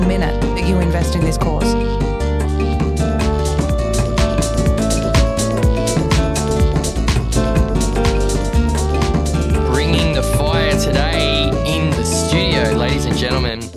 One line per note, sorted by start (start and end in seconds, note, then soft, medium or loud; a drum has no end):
0.00 0.56 G1 medium
0.00 0.21 D3 medium
0.00 0.21 F3 medium
0.00 0.22 A#3 medium
0.00 0.22 D4 medium
0.00 0.21 F4 medium
0.00 0.21 G4 medium
0.00 0.98 A#4 medium
0.00 high bongo medium
0.00 high conga soft
0.00 long guiro medium
0.00 claves medium
0.00 maracas medium
0.22 0.42 A#3 soft
0.22 0.41 D4 medium
0.22 0.42 D4 soft
0.22 high bongo soft
0.22 high conga soft
0.22 maracas soft
0.42 0.80 D3 medium
0.42 0.80 F3 medium
0.42 0.61 A#3 medium
0.42 0.80 A#3 medium
0.42 0.81 D4 medium
0.42 0.81 G4 medium
0.42 high bongo medium
0.42 high conga medium
0.42 short guiro medium
0.42 maracas medium
0.61 1.17 D2 loud
0.61 1.00 D4 medium
0.61 high bongo soft
0.61 high conga soft
0.61 short guiro medium
0.61 maracas soft
0.81 muted nylon-string guitar stroke medium
0.81 high bongo medium
0.81 high conga soft
0.81 long guiro medium
0.81 claves medium
0.81 maracas medium
1.01 1.20 A#3 soft
1.01 1.21 D4 soft
1.01 1.40 F4 medium
1.01 1.20 G4 soft
1.01 1.39 C5 medium
1.01 high bongo soft
1.01 high conga medium
1.01 maracas soft
1.21 2.14 G1 medium
1.21 1.40 D3 medium
1.21 1.40 F3 medium
1.21 1.40 A#3 medium
1.21 1.41 D4 medium
1.21 1.39 G4 medium
1.21 high bongo soft
1.21 low bongo medium
1.21 low conga medium
1.21 short guiro medium
1.21 claves medium
1.21 maracas medium
1.41 1.60 A#3 soft
1.41 1.60 D4 soft
1.41 1.60 G4 soft
1.41 1.60 A#4 medium
1.41 low conga medium
1.41 short guiro medium
1.41 maracas soft
1.60 1.99 D3 medium
1.60 1.99 G3 medium
1.60 1.99 A#3 medium
1.60 2.00 D4 medium
1.60 2.00 G4 medium
1.60 1.99 A#4 medium
1.60 high bongo medium
1.60 high conga soft
1.60 long guiro medium
1.60 maracas medium
1.80 high conga soft
1.80 claves medium
1.80 maracas soft
2.00 2.38 G3 soft
2.00 2.39 A#3 medium
2.00 2.39 D4 soft
2.00 2.20 G4 medium
2.00 2.40 G4 medium
2.00 2.39 A#4 medium
2.00 high bongo medium
2.00 high conga medium
2.00 short guiro medium
2.00 maracas soft
2.20 2.75 D2 loud
2.20 2.59 D4 medium
2.20 short guiro medium
2.20 maracas medium
2.40 2.96 G4 medium
2.40 muted nylon-string guitar stroke medium
2.40 high bongo medium
2.40 high conga soft
2.40 long guiro medium
2.40 maracas medium
2.59 2.78 G3 medium
2.59 2.79 A#3 medium
2.59 2.79 D4 medium
2.59 2.78 G4 medium
2.59 2.98 G4 medium
2.59 high conga soft
2.59 claves medium
2.59 maracas soft
2.79 3.72 D2 medium
2.79 2.98 G3 soft
2.79 2.99 A#3 medium
2.79 2.98 D4 soft
2.79 2.97 G4 medium
2.79 high bongo medium
2.79 low bongo medium
2.79 high conga medium
2.79 short guiro medium
2.79 maracas soft
2.99 3.19 G3 medium
2.99 3.38 A3 medium
2.99 3.19 A#3 medium
2.99 3.18 D4 medium
2.99 3.18 G4 medium
2.99 high conga medium
2.99 short guiro medium
2.99 maracas medium
3.19 3.58 D3 medium
3.19 3.58 A3 medium
3.19 3.59 D4 medium
3.19 3.59 F#4 medium
3.19 3.62 A4 loud
3.19 high bongo medium
3.19 high conga soft
3.19 long guiro medium
3.19 claves medium
3.19 maracas medium
3.39 3.77 D4 medium
3.39 high bongo soft
3.39 high conga soft
3.39 maracas soft
3.58 3.97 D3 soft
3.58 3.97 A3 medium
3.58 3.97 D4 medium
3.58 3.98 F#4 medium
3.58 4.18 D5 loud
3.58 high bongo medium
3.58 high conga medium
3.58 short guiro medium
3.58 maracas soft
3.78 4.15 A1 loud
3.78 4.17 F#4 medium
3.78 high conga soft
3.78 short guiro medium
3.78 maracas medium
3.98 muted nylon-string guitar stroke medium
3.98 high bongo medium
3.98 high conga soft
3.98 low conga medium
3.98 long guiro medium
3.98 claves medium
3.98 maracas medium
4.17 4.36 G1 medium
4.17 4.57 A3 medium
4.17 4.37 A3 medium
4.17 4.37 D4 medium
4.17 4.37 F#4 medium
4.17 4.81 D5 loud
4.17 high bongo soft
4.17 high conga soft
4.17 maracas soft
4.37 5.31 A1 medium
4.37 4.57 D3 medium
4.37 4.57 A3 medium
4.37 4.57 D4 medium
4.37 4.56 F#4 medium
4.37 high bongo medium
4.37 low bongo medium
4.37 high conga medium
4.37 short guiro medium
4.37 claves medium
4.37 maracas soft
4.57 4.76 A3 medium
4.57 4.77 C#4 medium
4.57 4.77 D4 medium
4.57 4.77 F#4 medium
4.57 high bongo soft
4.57 high conga medium
4.57 short guiro medium
4.57 maracas medium
4.77 5.16 E3 medium
4.77 5.16 A3 medium
4.77 5.17 C#4 medium
4.77 5.17 E4 medium
4.77 5.20 E5 loud
4.77 high bongo medium
4.77 high conga soft
4.77 long guiro medium
4.77 maracas medium
4.97 high conga soft
4.97 claves medium
4.97 maracas soft
5.17 5.56 E3 soft
5.17 5.56 A3 medium
5.17 5.56 C#4 medium
5.17 5.37 E4 medium
5.17 5.57 E4 medium
5.17 5.59 C#5 loud
5.17 high bongo medium
5.17 high conga medium
5.17 short guiro medium
5.17 maracas soft
5.36 5.92 A2 medium
5.36 5.76 C#4 medium
5.36 short guiro medium
5.36 maracas medium
5.56 5.99 B4 loud
5.56 muted nylon-string guitar stroke medium
5.56 high bongo medium
5.56 high conga soft
5.56 long guiro medium
5.56 maracas medium
5.77 5.96 A3 medium
5.77 5.96 C#4 medium
5.77 6.15 E4 medium
5.77 5.96 E4 medium
5.77 high conga soft
5.77 claves medium
5.77 maracas soft
5.96 6.89 D2 medium
5.96 6.15 E3 medium
5.96 6.16 A3 medium
5.96 6.16 C#4 medium
5.96 6.15 E4 medium
5.96 6.17 A4 loud
5.96 high bongo medium
5.96 low bongo medium
5.96 high conga medium
5.96 short guiro medium
5.96 maracas soft
6.16 6.55 A3 medium
6.16 6.36 A3 medium
6.16 6.36 C#4 medium
6.16 6.35 E4 medium
6.16 6.92 A4 medium
6.16 high conga medium
6.16 short guiro medium
6.16 maracas medium
6.36 6.75 D3 medium
6.36 6.75 A3 medium
6.36 6.76 D4 medium
6.36 6.76 F#4 medium
6.36 high bongo medium
6.36 high conga soft
6.36 long guiro medium
6.36 claves medium
6.36 maracas medium
6.56 6.95 D4 medium
6.56 high bongo soft
6.56 high conga soft
6.56 maracas soft
6.76 7.14 D3 soft
6.76 7.15 A3 soft
6.76 7.15 D4 medium
6.76 7.15 F#4 medium
6.76 high bongo medium
6.76 high conga medium
6.76 short guiro medium
6.76 maracas soft
6.95 7.32 A1 medium
6.95 7.34 F#4 medium
6.95 high conga soft
6.95 short guiro medium
6.95 maracas medium
7.15 muted nylon-string guitar stroke medium
7.15 high bongo medium
7.15 high conga soft
7.15 low conga medium
7.15 long guiro medium
7.15 claves medium
7.15 maracas medium
7.35 7.54 A1 medium
7.35 7.74 A3 medium
7.35 7.54 A3 medium
7.35 7.55 D4 medium
7.35 7.54 F#4 medium
7.35 7.73 C5 medium
7.35 high bongo soft
7.35 high conga soft
7.35 low conga medium
7.35 maracas soft
7.54 8.48 G1 medium
7.54 7.74 D3 soft
7.54 7.74 A3 medium
7.54 7.74 D4 medium
7.54 7.73 F#4 medium
7.54 high bongo medium
7.54 low bongo medium
7.54 high conga medium
7.54 short guiro medium
7.54 claves medium
7.54 maracas soft
7.75 7.95 A3 medium
7.75 7.94 A#3 medium
7.75 7.94 D4 medium
7.75 7.94 F#4 medium
7.75 high bongo soft
7.75 high conga medium
7.75 short guiro medium
7.75 maracas medium
7.95 8.34 D3 medium
7.95 8.33 F3 medium
7.95 8.34 G3 medium
7.95 8.34 A#3 medium
7.95 8.34 D4 medium
7.95 8.35 G4 medium
7.95 8.32 A#4 medium
7.95 high bongo medium
7.95 high conga soft
7.95 long guiro medium
7.95 maracas medium
8.15 high conga soft
8.15 claves medium
8.15 maracas soft
8.34 8.73 F3 soft
8.34 8.73 A#3 medium
8.34 8.54 D4 medium
8.34 8.73 D4 medium
8.34 8.73 G4 medium
8.34 8.72 A#4 medium
8.34 high bongo medium
8.34 high conga medium
8.34 short guiro medium
8.34 maracas soft
8.54 9.10 D2 medium
8.54 8.93 A#3 medium
8.54 short guiro medium
8.54 maracas medium
8.74 9.31 G4 medium
8.74 muted nylon-string guitar stroke medium
8.74 high bongo medium
8.74 high conga soft
8.74 long guiro medium
8.74 maracas medium
8.94 9.13 F3 medium
8.94 9.13 A#3 medium
8.94 9.33 D4 medium
8.94 9.14 D4 medium
8.94 9.13 G4 medium
8.94 high conga soft
8.94 claves medium
8.94 maracas soft
9.14 10.07 D2 medium
9.14 9.33 F3 medium
9.14 9.33 A#3 medium
9.14 9.33 D4 medium
9.14 9.32 G4 medium
9.14 high bongo medium
9.14 low bongo medium
9.14 high conga medium
9.14 short guiro medium
9.14 maracas soft
9.34 9.53 F3 medium
9.34 9.72 G3 medium
9.34 9.53 A#3 medium
9.34 9.53 D4 medium
9.34 9.53 G4 medium
9.34 high conga medium
9.34 short guiro medium
9.34 maracas medium
9.53 9.92 D3 medium
9.53 9.92 A3 medium
9.53 9.93 D4 medium
9.53 9.93 G4 medium
9.53 9.96 A4 loud
9.53 high bongo medium
9.53 high conga soft
9.53 long guiro medium
9.53 claves medium
9.53 maracas medium
9.74 10.12 D4 medium
9.74 high bongo soft
9.74 high conga soft
9.74 maracas soft
9.93 10.32 D3 soft
9.93 10.32 A3 medium
9.93 10.32 D4 medium
9.93 10.32 G4 medium
9.93 10.54 D5 loud
9.93 high bongo medium
9.93 high conga loud
9.93 short guiro medium
9.93 maracas soft
10.13 10.50 A1 medium
10.13 10.52 G4 medium
10.13 high conga soft
10.13 short guiro medium
10.13 maracas medium
10.33 muted nylon-string guitar stroke medium
10.33 high bongo medium
10.33 high conga soft
10.33 low conga medium
10.33 long guiro medium
10.33 claves medium
10.33 maracas medium
10.52 10.71 G1 medium
10.52 10.92 G3 medium
10.52 10.73 A3 medium
10.52 10.72 D4 medium
10.52 10.72 G4 medium
10.52 11.09 D5 loud
10.52 high bongo soft
10.52 high conga soft
10.52 low conga medium
10.52 maracas soft
10.72 11.66 A1 medium
10.72 10.92 D3 soft
10.72 10.92 A3 medium
10.72 10.92 D4 medium
10.72 10.91 G4 medium
10.72 high bongo medium
10.72 low bongo medium
10.72 high conga medium
10.72 short guiro medium
10.72 claves medium
10.72 maracas soft
10.92 11.12 A3 medium
10.92 11.12 C#4 medium
10.92 11.12 D4 medium
10.92 11.12 G4 medium
10.92 high bongo soft
10.92 high conga medium
10.92 short guiro medium
10.92 maracas medium
11.12 11.51 E3 medium
11.12 11.51 G3 medium
11.12 11.52 G3 medium
11.12 11.52 C#4 medium
11.12 11.52 E4 medium
11.12 11.51 E5 loud
11.12 high bongo medium
11.12 high conga soft
11.12 long guiro medium
11.12 maracas medium
11.32 high conga soft
11.32 claves medium
11.32 maracas soft
11.52 11.90 E3 medium
11.52 11.91 G3 medium
11.52 11.91 C#4 medium
11.52 11.72 E4 medium
11.52 11.92 E4 medium
11.52 11.95 C#5 loud
11.52 high bongo medium
11.52 high conga medium
11.52 short guiro medium
11.52 maracas soft
11.72 12.27 E2 loud
11.72 12.11 C#4 medium
11.72 short guiro medium
11.72 maracas medium
11.91 12.32 A4 loud
11.91 muted nylon-string guitar stroke medium
11.91 high bongo medium
11.91 high conga soft
11.91 long guiro medium
11.91 maracas medium
12.11 12.31 G3 medium
12.11 12.31 C#4 medium
12.11 12.31 E4 medium
12.11 12.50 E4 medium
12.11 high conga soft
12.11 claves medium
12.11 maracas soft
12.31 13.25 D2 loud
12.31 12.51 E3 medium
12.31 12.51 G3 medium
12.31 12.51 C#4 medium
12.31 12.50 E4 medium
12.31 12.51 B4 loud
12.31 high bongo medium
12.31 low bongo medium
12.31 high conga medium
12.31 short guiro medium
12.31 maracas soft
12.51 12.71 G3 medium
12.51 12.90 A3 medium
12.51 12.71 C#4 medium
12.51 12.70 E4 medium
12.51 13.27 A4 loud
12.51 high conga medium
12.51 short guiro medium
12.51 maracas medium
12.71 13.10 D3 medium
12.71 13.10 A3 medium
12.71 13.11 D4 medium
12.71 13.11 F#4 medium
12.71 high bongo medium
12.71 high conga soft
12.71 long guiro medium
12.71 claves medium
12.71 maracas medium
12.91 13.30 D4 medium
12.91 high bongo soft
12.91 high conga soft
12.91 maracas soft
13.11 13.49 D3 medium
13.11 13.49 A3 soft
13.11 13.49 D4 medium
13.11 13.49 F#4 medium
13.11 high bongo medium
13.11 high conga medium
13.11 short guiro medium
13.11 maracas soft
13.30 13.49 D2 loud
13.30 13.49 F#4 medium
13.30 high bongo loud
13.30 high conga soft
13.30 short guiro medium
13.30 maracas medium